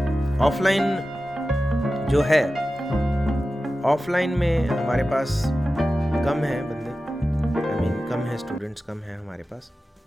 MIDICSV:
0, 0, Header, 1, 6, 480
1, 0, Start_track
1, 0, Tempo, 714286
1, 34, Time_signature, 4, 2, 24, 8
1, 5766, End_track
2, 0, Start_track
2, 0, Title_t, "Grand piano"
2, 0, Program_c, 0, 0
2, 528, Note_on_c, 0, 77, 92
2, 1002, Note_on_c, 0, 73, 81
2, 1015, Note_off_c, 0, 77, 0
2, 1451, Note_off_c, 0, 73, 0
2, 1479, Note_on_c, 0, 75, 72
2, 1716, Note_on_c, 0, 77, 89
2, 1724, Note_off_c, 0, 75, 0
2, 2168, Note_off_c, 0, 77, 0
2, 5766, End_track
3, 0, Start_track
3, 0, Title_t, "Grand piano"
3, 0, Program_c, 1, 0
3, 0, Control_c, 1, 64, 127
3, 0, Note_on_c, 1, 49, 75
3, 0, Note_on_c, 1, 56, 68
3, 0, Note_on_c, 1, 65, 66
3, 0, Note_on_c, 1, 72, 67
3, 0, Note_on_c, 1, 75, 82
3, 244, Note_off_c, 1, 49, 0
3, 247, Note_off_c, 1, 56, 0
3, 249, Note_off_c, 1, 65, 0
3, 251, Note_off_c, 1, 72, 0
3, 253, Note_off_c, 1, 75, 0
3, 269, Note_on_c, 1, 49, 73
3, 272, Note_on_c, 1, 56, 61
3, 278, Note_on_c, 1, 65, 62
3, 282, Note_on_c, 1, 72, 67
3, 287, Note_on_c, 1, 77, 80
3, 1178, Note_off_c, 1, 49, 0
3, 1180, Note_off_c, 1, 56, 0
3, 1183, Note_off_c, 1, 65, 0
3, 1185, Note_off_c, 1, 72, 0
3, 1187, Note_off_c, 1, 77, 0
3, 1228, Note_on_c, 1, 49, 65
3, 1231, Note_on_c, 1, 56, 61
3, 1236, Note_on_c, 1, 65, 56
3, 1241, Note_on_c, 1, 73, 64
3, 1246, Note_on_c, 1, 76, 57
3, 1288, Note_on_c, 1, 77, 76
3, 1293, Note_off_c, 1, 76, 0
3, 1911, Note_off_c, 1, 49, 0
3, 1913, Note_off_c, 1, 56, 0
3, 1915, Note_off_c, 1, 65, 0
3, 1917, Note_off_c, 1, 73, 0
3, 1941, Note_off_c, 1, 77, 0
3, 1946, Note_on_c, 1, 49, 62
3, 1951, Note_on_c, 1, 56, 57
3, 1955, Note_on_c, 1, 65, 55
3, 1961, Note_on_c, 1, 72, 60
3, 1963, Note_on_c, 1, 77, 65
3, 2177, Note_off_c, 1, 49, 0
3, 2179, Note_off_c, 1, 56, 0
3, 2182, Note_off_c, 1, 65, 0
3, 2184, Note_off_c, 1, 72, 0
3, 2186, Note_off_c, 1, 77, 0
3, 2190, Note_on_c, 1, 49, 62
3, 2193, Note_on_c, 1, 56, 54
3, 2198, Note_on_c, 1, 65, 51
3, 2202, Note_on_c, 1, 72, 54
3, 2207, Note_on_c, 1, 77, 65
3, 3099, Note_off_c, 1, 49, 0
3, 3100, Note_off_c, 1, 56, 0
3, 3103, Note_off_c, 1, 65, 0
3, 3105, Note_off_c, 1, 72, 0
3, 3107, Note_off_c, 1, 77, 0
3, 3150, Note_on_c, 1, 49, 76
3, 3155, Note_on_c, 1, 56, 70
3, 3160, Note_on_c, 1, 65, 74
3, 3165, Note_on_c, 1, 72, 70
3, 3167, Note_on_c, 1, 75, 70
3, 3211, Note_on_c, 1, 77, 83
3, 3213, Note_off_c, 1, 75, 0
3, 3832, Note_off_c, 1, 49, 0
3, 3834, Note_off_c, 1, 56, 0
3, 3837, Note_off_c, 1, 65, 0
3, 3839, Note_off_c, 1, 72, 0
3, 3862, Note_off_c, 1, 77, 0
3, 3869, Note_on_c, 1, 51, 73
3, 3874, Note_on_c, 1, 58, 67
3, 3879, Note_on_c, 1, 65, 66
3, 3881, Note_on_c, 1, 67, 67
3, 3883, Control_c, 1, 64, 0
3, 3888, Note_on_c, 1, 74, 84
3, 4012, Control_c, 1, 64, 127
3, 4097, Note_off_c, 1, 51, 0
3, 4101, Note_off_c, 1, 58, 0
3, 4103, Note_off_c, 1, 65, 0
3, 4104, Note_off_c, 1, 67, 0
3, 4107, Note_on_c, 1, 51, 70
3, 4108, Note_off_c, 1, 74, 0
3, 4112, Note_on_c, 1, 58, 63
3, 4115, Note_on_c, 1, 65, 65
3, 4120, Note_on_c, 1, 67, 62
3, 4125, Note_on_c, 1, 74, 75
3, 5017, Note_off_c, 1, 51, 0
3, 5020, Note_off_c, 1, 58, 0
3, 5021, Note_off_c, 1, 65, 0
3, 5024, Note_off_c, 1, 67, 0
3, 5026, Note_off_c, 1, 74, 0
3, 5070, Note_on_c, 1, 51, 78
3, 5073, Note_on_c, 1, 58, 72
3, 5077, Note_on_c, 1, 65, 68
3, 5083, Note_on_c, 1, 67, 72
3, 5087, Note_on_c, 1, 70, 68
3, 5132, Note_on_c, 1, 72, 92
3, 5134, Note_off_c, 1, 70, 0
3, 5752, Note_off_c, 1, 51, 0
3, 5754, Note_off_c, 1, 58, 0
3, 5756, Note_off_c, 1, 65, 0
3, 5759, Note_off_c, 1, 67, 0
3, 5766, Note_off_c, 1, 72, 0
3, 5766, End_track
4, 0, Start_track
4, 0, Title_t, "Clean electric guitar"
4, 0, Program_c, 2, 27
4, 47, Note_on_c, 2, 63, 78
4, 155, Note_off_c, 2, 63, 0
4, 287, Note_on_c, 2, 60, 66
4, 395, Note_off_c, 2, 60, 0
4, 526, Note_on_c, 2, 61, 73
4, 635, Note_off_c, 2, 61, 0
4, 917, Note_on_c, 2, 60, 65
4, 984, Note_off_c, 2, 60, 0
4, 1152, Note_on_c, 2, 58, 67
4, 1221, Note_off_c, 2, 58, 0
4, 1396, Note_on_c, 2, 61, 68
4, 1463, Note_off_c, 2, 61, 0
4, 1634, Note_on_c, 2, 61, 63
4, 1702, Note_off_c, 2, 61, 0
4, 1875, Note_on_c, 2, 60, 60
4, 1943, Note_off_c, 2, 60, 0
4, 1967, Note_on_c, 2, 63, 61
4, 2075, Note_off_c, 2, 63, 0
4, 2209, Note_on_c, 2, 60, 68
4, 2316, Note_off_c, 2, 60, 0
4, 2449, Note_on_c, 2, 61, 67
4, 2556, Note_off_c, 2, 61, 0
4, 2833, Note_on_c, 2, 60, 67
4, 2902, Note_off_c, 2, 60, 0
4, 3073, Note_on_c, 2, 58, 57
4, 3142, Note_off_c, 2, 58, 0
4, 3317, Note_on_c, 2, 61, 59
4, 3384, Note_off_c, 2, 61, 0
4, 3655, Note_on_c, 2, 60, 69
4, 3760, Note_off_c, 2, 60, 0
4, 3804, Note_on_c, 2, 61, 59
4, 3868, Note_off_c, 2, 61, 0
4, 3896, Note_on_c, 2, 63, 79
4, 4001, Note_off_c, 2, 63, 0
4, 4132, Note_on_c, 2, 60, 64
4, 4238, Note_off_c, 2, 60, 0
4, 4372, Note_on_c, 2, 62, 65
4, 4478, Note_off_c, 2, 62, 0
4, 4755, Note_on_c, 2, 60, 64
4, 4823, Note_off_c, 2, 60, 0
4, 4996, Note_on_c, 2, 58, 60
4, 5064, Note_off_c, 2, 58, 0
4, 5232, Note_on_c, 2, 62, 64
4, 5301, Note_off_c, 2, 62, 0
4, 5472, Note_on_c, 2, 62, 66
4, 5541, Note_off_c, 2, 62, 0
4, 5712, Note_on_c, 2, 60, 61
4, 5766, Note_off_c, 2, 60, 0
4, 5766, End_track
5, 0, Start_track
5, 0, Title_t, "Fingered electric bass"
5, 0, Program_c, 3, 33
5, 0, Note_on_c, 3, 37, 77
5, 310, Note_off_c, 3, 37, 0
5, 1010, Note_on_c, 3, 37, 85
5, 1198, Note_off_c, 3, 37, 0
5, 1396, Note_on_c, 3, 36, 84
5, 1466, Note_off_c, 3, 36, 0
5, 1972, Note_on_c, 3, 37, 81
5, 2277, Note_off_c, 3, 37, 0
5, 2932, Note_on_c, 3, 36, 77
5, 3119, Note_off_c, 3, 36, 0
5, 3316, Note_on_c, 3, 34, 76
5, 3386, Note_off_c, 3, 34, 0
5, 3557, Note_on_c, 3, 32, 69
5, 3627, Note_off_c, 3, 32, 0
5, 3655, Note_on_c, 3, 38, 75
5, 3841, Note_off_c, 3, 38, 0
5, 3893, Note_on_c, 3, 39, 76
5, 4198, Note_off_c, 3, 39, 0
5, 4851, Note_on_c, 3, 38, 87
5, 5039, Note_off_c, 3, 38, 0
5, 5235, Note_on_c, 3, 41, 68
5, 5305, Note_off_c, 3, 41, 0
5, 5766, End_track
6, 0, Start_track
6, 0, Title_t, "Muted clean electric guitar strokes"
6, 773, Note_on_c, 9, 29, 36
6, 840, Note_off_c, 9, 29, 0
6, 1246, Note_on_c, 9, 29, 42
6, 1313, Note_off_c, 9, 29, 0
6, 1731, Note_on_c, 9, 29, 38
6, 1798, Note_off_c, 9, 29, 0
6, 2689, Note_on_c, 9, 29, 40
6, 2757, Note_off_c, 9, 29, 0
6, 3174, Note_on_c, 9, 29, 37
6, 3241, Note_off_c, 9, 29, 0
6, 3419, Note_on_c, 9, 29, 39
6, 3486, Note_off_c, 9, 29, 0
6, 4611, Note_on_c, 9, 29, 38
6, 4678, Note_off_c, 9, 29, 0
6, 5089, Note_on_c, 9, 29, 38
6, 5156, Note_off_c, 9, 29, 0
6, 5567, Note_on_c, 9, 29, 41
6, 5634, Note_off_c, 9, 29, 0
6, 5766, End_track
0, 0, End_of_file